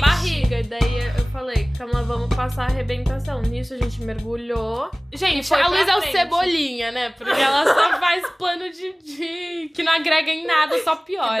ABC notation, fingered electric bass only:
X:1
M:4/4
L:1/16
Q:1/4=80
K:Dblyd
V:1 name="Fingered electric bass" clef=bass
A,,,2 B,,, z A,,,3 z D,, z C,, B,,, A,,,2 G,,,2 | A,,,2 B,,, z A,,,3 z D,, z C,, B,,, A,,,2 G,,,2 | A,,,2 B,,, z A,,,3 z D,, z C,, B,,, A,,,2 z2 |]